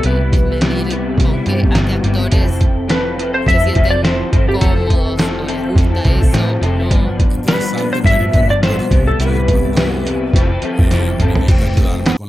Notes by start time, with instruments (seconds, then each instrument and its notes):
0.03 picked electric bass C2, clean electric guitar C3 G3 B3 E4, electric slide guitar B4, closed hi-hat
0.19 clean electric guitar G3 B3 E4
0.33 kick, closed hi-hat
0.60 clean electric guitar C3 G3 B3 E4, snare, closed hi-hat
0.89 clean electric guitar C3 G3 B3 E4, closed hi-hat
1.17 picked electric bass C3, kick, snare, closed hi-hat
1.33 clean electric guitar G3 B3 E4
1.46 picked electric bass G2, clean electric guitar C3 G3 B3 E4, closed hi-hat
1.63 kick
1.74 picked electric bass G1, clean electric guitar C3 G3 B3 E4, snare, closed hi-hat
2.03 picked electric bass G1, clean electric guitar C3 G3 B3 E4, closed hi-hat
2.18 clean electric guitar G3 B3 E4
2.31 picked electric bass F1, clean electric guitar F3 C4 E4 A4, kick, closed hi-hat
2.47 clean electric guitar C4 E4 A4
2.61 kick, closed hi-hat
2.88 clean electric guitar F3 C4 E4 A4, electric slide guitar B4, snare, closed hi-hat
3.17 clean electric guitar F3 C4 E4 A4, closed hi-hat
3.34 electric slide guitar C5
3.46 picked electric bass F2, electric slide guitar E5, kick, snare, closed hi-hat
3.60 clean electric guitar C4 E4 A4
3.73 picked electric bass F1, clean electric guitar F3 C4 E4 A4, kick, closed hi-hat
3.90 electric slide guitar D5
4.02 clean electric guitar F3 C4 E4 A4, electric slide guitar C5, snare, closed hi-hat
4.30 picked electric bass G1, clean electric guitar F3 C4 E4 A4, kick, closed hi-hat
4.47 clean electric guitar C4 E4 A4, electric slide guitar G4
4.60 picked electric bass F1, clean electric guitar F3 C4 E4 A4, electric slide guitar A4, kick, closed hi-hat
4.76 clean electric guitar C4 E4 A4
4.90 kick, closed hi-hat
5.17 clean electric guitar F3 C4 E4 A4, snare, closed hi-hat
5.46 clean electric guitar F3 C4 E4 A4, closed hi-hat
5.75 picked electric bass F2, kick, snare, closed hi-hat
5.90 clean electric guitar C4 E4 A4
6.04 picked electric bass C2, clean electric guitar F3 C4 E4 A4, kick, closed hi-hat
6.20 clean electric guitar C4 E4 A4, kick
6.32 picked electric bass A2, clean electric guitar F3 C4 E4 A4, snare, closed hi-hat
6.60 picked electric bass F1, clean electric guitar F3 C4 E4 A4, closed hi-hat
6.76 clean electric guitar C4 E4 A4
6.89 picked electric bass G1, clean electric guitar G2 F3 B3 D4, kick, closed hi-hat
7.05 clean electric guitar F3 B3 D4
7.19 kick, closed hi-hat
7.47 clean electric guitar G2 F3 B3 D4, electric slide guitar B4, snare, closed hi-hat
7.75 clean electric guitar G2 F3 B3 D4, closed hi-hat
7.93 electric slide guitar C5
8.04 picked electric bass G2, electric slide guitar E5, kick, snare, closed hi-hat
8.20 clean electric guitar F3 B3 D4
8.32 picked electric bass G1, clean electric guitar G2 F3 B3 D4, kick, closed hi-hat
8.50 electric slide guitar D5
8.61 clean electric guitar G2 F3 B3 D4, electric slide guitar C5, snare, closed hi-hat
8.90 picked electric bass C2, clean electric guitar C3 G3 B3 E4, kick, closed hi-hat
9.06 clean electric guitar G3 B3 E4, electric slide guitar A4
9.19 picked electric bass C2, clean electric guitar C3 G3 B3 E4, electric slide guitar B4, closed hi-hat
9.48 kick, closed hi-hat
9.76 clean electric guitar C3 G3 B3 E4, snare, closed hi-hat
10.05 clean electric guitar C3 G3 B3 E4, closed hi-hat
10.33 picked electric bass F1, clean electric guitar F3 C4 E4 A4, kick, snare, closed hi-hat
10.49 clean electric guitar C4 E4 A4
10.61 clean electric guitar F3 C4 E4 A4, muted picked electric bass stroke, closed hi-hat
10.79 picked electric bass F2, kick
10.90 picked electric bass F1, clean electric guitar F3 C4 E4 A4, snare, closed hi-hat
11.19 picked electric bass G1, clean electric guitar F3 C4 E4 A4, closed hi-hat, mid tom
11.34 clean electric guitar C4 E4 A4, floor tom
11.48 picked electric bass F1, clean electric guitar F2 E3 A3 C4, kick, closed hi-hat, crash
11.64 clean electric guitar E3 A3 C4
11.77 kick, closed hi-hat
12.05 clean electric guitar F2 E3 A3 C4, electric slide guitar B3, snare, closed hi-hat